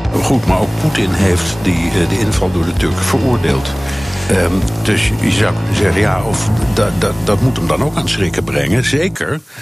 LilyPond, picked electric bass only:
\new Staff \with { instrumentName = "Picked electric bass" } { \clef bass \time 4/4 \key a \major \tempo 4 = 105 a,,8 a,,8 a,,8 a,,8 e,8 a,,8 a,,8 a,,8 | fis,,8 fis,,8 fis,8 fis,,8 cis,4 fis,,8 fis,,8 | a,,8 a,,8 a,,8 a,,8 e,8 a,,8 a,,8 a,,8~ | a,,1 | }